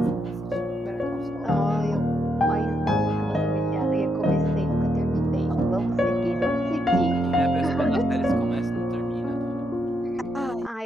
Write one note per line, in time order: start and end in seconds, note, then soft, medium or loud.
0.05 1.44 A#1 medium
0.05 1.44 A#2 medium
0.52 1.46 F3 soft
0.52 0.97 C#5 medium
1.00 1.47 C#4 soft
1.00 1.49 C#5 medium
1.48 2.83 D#1 medium
1.48 2.83 D#2 medium
1.48 2.44 F5 medium
1.95 2.84 A#2 soft
2.41 2.86 D#3 medium
2.41 2.88 G5 medium
2.87 4.21 G#1 medium
2.87 4.21 G#2 medium
2.87 3.30 G#5 loud
3.34 4.22 D#3 soft
3.34 4.22 D#5 medium
3.79 4.23 C4 medium
4.23 5.53 D#1 medium
4.23 5.54 D#2 medium
4.23 5.20 D#5 medium
4.70 5.55 A#2 medium
5.14 5.56 D#3 medium
5.58 6.87 A#1 medium
5.58 6.87 A#2 medium
5.99 6.89 F3 soft
5.99 6.41 C#5 medium
6.42 6.91 C#5 medium
6.46 6.90 C#4 medium
6.87 7.31 F5 loud
6.92 8.25 F1 medium
6.92 8.25 F2 medium
7.33 7.82 F5 medium
7.38 8.26 C3 soft
7.80 8.28 A3 medium
7.80 8.29 D#5 medium
8.24 10.15 C#5 medium
8.29 10.66 A#1 medium
8.29 10.66 A#2 medium
8.76 10.20 F3 soft
9.24 10.66 C#4 soft
9.72 10.66 F4 medium
10.22 10.66 F3 soft